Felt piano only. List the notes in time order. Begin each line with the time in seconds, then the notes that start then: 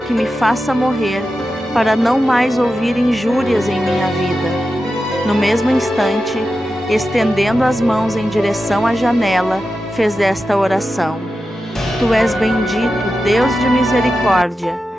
Already playing: D2 A2
0.17 A3 D4 F#4
0.69 A3
1.21 D2
1.74 A2
2.26 A3 D4 F#4
2.78 A3
3.29 F#2
3.81 C#3
4.31 A3 C#4 A4
4.84 A3
5.34 F#2
5.86 C#3
6.39 A3 C#4 A4
6.93 A3
7.45 A2
7.99 E3
8.52 A3 C#4 A4
9.07 A3
9.61 A2
10.15 E3
10.68 A3 C#4 A4
11.22 A3
11.75 B1
12.29 F#2
12.83 A3 D4 F#4
13.35 A3
13.86 B1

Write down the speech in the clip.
que me faça morrer, para não mais ouvir injúrias em minha vida. No mesmo instante, estendendo as mãos em direção à janela, fez esta oração. Tu és bendito, Deus de misericórdia,